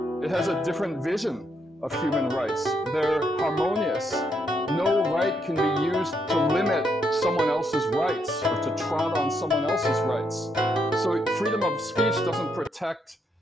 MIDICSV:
0, 0, Header, 1, 2, 480
1, 0, Start_track
1, 0, Key_signature, 1, "major"
1, 0, Tempo, 775194
1, 1193, Time_signature, 3, 2, 24, 8
1, 1193, Tempo, 735294
1, 3113, Tempo, 719424
1, 5513, Tempo, 703400
1, 8385, End_track
2, 0, Start_track
2, 0, Title_t, "Lute"
2, 0, Program_c, 0, 24
2, 0, Note_on_c, 0, 40, 59
2, 0, Note_on_c, 0, 52, 49
2, 0, Note_on_c, 0, 55, 53
2, 0, Note_on_c, 0, 59, 71
2, 0, Note_on_c, 0, 66, 89
2, 201, Note_off_c, 0, 40, 0
2, 208, Note_on_c, 0, 40, 57
2, 213, Note_off_c, 0, 52, 0
2, 218, Note_off_c, 0, 59, 0
2, 219, Note_off_c, 0, 66, 0
2, 220, Note_on_c, 0, 52, 50
2, 221, Note_off_c, 0, 55, 0
2, 231, Note_on_c, 0, 55, 47
2, 237, Note_on_c, 0, 64, 63
2, 247, Note_on_c, 0, 59, 45
2, 933, Note_off_c, 0, 64, 0
2, 938, Note_off_c, 0, 59, 0
2, 1152, Note_off_c, 0, 40, 0
2, 1158, Note_off_c, 0, 52, 0
2, 1164, Note_off_c, 0, 55, 0
2, 1178, Note_on_c, 0, 43, 50
2, 1186, Note_on_c, 0, 50, 43
2, 1192, Note_on_c, 0, 59, 43
2, 1197, Note_on_c, 0, 62, 70
2, 1314, Note_off_c, 0, 62, 0
2, 1321, Note_on_c, 0, 64, 60
2, 1435, Note_off_c, 0, 64, 0
2, 1438, Note_on_c, 0, 66, 65
2, 1556, Note_off_c, 0, 66, 0
2, 1557, Note_on_c, 0, 69, 70
2, 1665, Note_off_c, 0, 69, 0
2, 1668, Note_on_c, 0, 67, 73
2, 1789, Note_off_c, 0, 67, 0
2, 1802, Note_on_c, 0, 71, 61
2, 1908, Note_off_c, 0, 71, 0
2, 1911, Note_on_c, 0, 69, 65
2, 2030, Note_off_c, 0, 69, 0
2, 2036, Note_on_c, 0, 66, 63
2, 2146, Note_on_c, 0, 67, 80
2, 2153, Note_off_c, 0, 66, 0
2, 2268, Note_off_c, 0, 67, 0
2, 2268, Note_on_c, 0, 66, 71
2, 2385, Note_off_c, 0, 66, 0
2, 2387, Note_on_c, 0, 64, 63
2, 2511, Note_off_c, 0, 64, 0
2, 2513, Note_on_c, 0, 60, 60
2, 2599, Note_off_c, 0, 43, 0
2, 2604, Note_off_c, 0, 50, 0
2, 2607, Note_off_c, 0, 59, 0
2, 2615, Note_on_c, 0, 42, 52
2, 2619, Note_off_c, 0, 60, 0
2, 2622, Note_on_c, 0, 57, 43
2, 2627, Note_on_c, 0, 60, 46
2, 2631, Note_on_c, 0, 62, 75
2, 2750, Note_off_c, 0, 62, 0
2, 2753, Note_on_c, 0, 64, 68
2, 2855, Note_off_c, 0, 64, 0
2, 2858, Note_on_c, 0, 66, 73
2, 2985, Note_off_c, 0, 66, 0
2, 2990, Note_on_c, 0, 62, 62
2, 3103, Note_off_c, 0, 62, 0
2, 3106, Note_on_c, 0, 64, 73
2, 3224, Note_off_c, 0, 60, 0
2, 3231, Note_off_c, 0, 64, 0
2, 3232, Note_on_c, 0, 60, 65
2, 3345, Note_on_c, 0, 62, 78
2, 3355, Note_off_c, 0, 60, 0
2, 3559, Note_off_c, 0, 42, 0
2, 3562, Note_off_c, 0, 57, 0
2, 3573, Note_on_c, 0, 43, 58
2, 3579, Note_off_c, 0, 62, 0
2, 3582, Note_on_c, 0, 59, 46
2, 3589, Note_on_c, 0, 67, 82
2, 3710, Note_off_c, 0, 67, 0
2, 3711, Note_on_c, 0, 66, 72
2, 3823, Note_off_c, 0, 66, 0
2, 3826, Note_on_c, 0, 64, 69
2, 3946, Note_off_c, 0, 64, 0
2, 3953, Note_on_c, 0, 62, 68
2, 4041, Note_off_c, 0, 43, 0
2, 4046, Note_off_c, 0, 59, 0
2, 4053, Note_on_c, 0, 45, 60
2, 4061, Note_on_c, 0, 57, 46
2, 4065, Note_on_c, 0, 60, 50
2, 4066, Note_off_c, 0, 62, 0
2, 4069, Note_on_c, 0, 64, 90
2, 4186, Note_off_c, 0, 64, 0
2, 4199, Note_on_c, 0, 66, 73
2, 4309, Note_on_c, 0, 67, 85
2, 4312, Note_off_c, 0, 66, 0
2, 4429, Note_off_c, 0, 67, 0
2, 4434, Note_on_c, 0, 71, 80
2, 4550, Note_off_c, 0, 71, 0
2, 4553, Note_on_c, 0, 69, 90
2, 4673, Note_off_c, 0, 69, 0
2, 4683, Note_on_c, 0, 72, 87
2, 4793, Note_off_c, 0, 72, 0
2, 4795, Note_on_c, 0, 71, 90
2, 5021, Note_off_c, 0, 71, 0
2, 5024, Note_on_c, 0, 69, 95
2, 5149, Note_off_c, 0, 69, 0
2, 5152, Note_on_c, 0, 67, 82
2, 5260, Note_on_c, 0, 66, 71
2, 5273, Note_off_c, 0, 67, 0
2, 5386, Note_off_c, 0, 66, 0
2, 5390, Note_on_c, 0, 62, 75
2, 5479, Note_off_c, 0, 45, 0
2, 5481, Note_on_c, 0, 44, 68
2, 5482, Note_off_c, 0, 57, 0
2, 5485, Note_off_c, 0, 60, 0
2, 5488, Note_off_c, 0, 62, 0
2, 5491, Note_on_c, 0, 52, 53
2, 5496, Note_on_c, 0, 62, 58
2, 5501, Note_on_c, 0, 64, 90
2, 5736, Note_off_c, 0, 64, 0
2, 5742, Note_on_c, 0, 68, 90
2, 5865, Note_off_c, 0, 68, 0
2, 5870, Note_on_c, 0, 64, 79
2, 5978, Note_off_c, 0, 64, 0
2, 5981, Note_on_c, 0, 66, 87
2, 6214, Note_off_c, 0, 66, 0
2, 6222, Note_on_c, 0, 64, 89
2, 6344, Note_off_c, 0, 64, 0
2, 6345, Note_on_c, 0, 68, 85
2, 6424, Note_off_c, 0, 44, 0
2, 6429, Note_off_c, 0, 52, 0
2, 6432, Note_off_c, 0, 62, 0
2, 6441, Note_on_c, 0, 45, 67
2, 6450, Note_on_c, 0, 52, 56
2, 6455, Note_on_c, 0, 60, 57
2, 6456, Note_off_c, 0, 68, 0
2, 6459, Note_on_c, 0, 69, 96
2, 6924, Note_off_c, 0, 45, 0
2, 6929, Note_off_c, 0, 52, 0
2, 6929, Note_off_c, 0, 69, 0
2, 6931, Note_off_c, 0, 60, 0
2, 6934, Note_on_c, 0, 45, 62
2, 6942, Note_on_c, 0, 52, 57
2, 6949, Note_on_c, 0, 60, 55
2, 6952, Note_on_c, 0, 66, 98
2, 7072, Note_off_c, 0, 66, 0
2, 7078, Note_on_c, 0, 67, 82
2, 7186, Note_off_c, 0, 67, 0
2, 7189, Note_on_c, 0, 69, 89
2, 7421, Note_off_c, 0, 69, 0
2, 7423, Note_on_c, 0, 71, 101
2, 7549, Note_off_c, 0, 71, 0
2, 7553, Note_on_c, 0, 74, 81
2, 7659, Note_off_c, 0, 74, 0
2, 7662, Note_on_c, 0, 72, 78
2, 7879, Note_off_c, 0, 45, 0
2, 7883, Note_off_c, 0, 52, 0
2, 7886, Note_off_c, 0, 60, 0
2, 7894, Note_on_c, 0, 46, 59
2, 7899, Note_on_c, 0, 52, 53
2, 7900, Note_off_c, 0, 72, 0
2, 7905, Note_on_c, 0, 61, 54
2, 7913, Note_on_c, 0, 70, 100
2, 8035, Note_off_c, 0, 70, 0
2, 8038, Note_on_c, 0, 66, 80
2, 8146, Note_off_c, 0, 66, 0
2, 8149, Note_on_c, 0, 68, 74
2, 8366, Note_off_c, 0, 46, 0
2, 8369, Note_off_c, 0, 52, 0
2, 8372, Note_off_c, 0, 61, 0
2, 8379, Note_off_c, 0, 68, 0
2, 8385, End_track
0, 0, End_of_file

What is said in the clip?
It has a different vision of human rights. They're harmonious. No right can be used to limit someone else's rights or to trot on someone else's rights. So, freedom of speech doesn't protect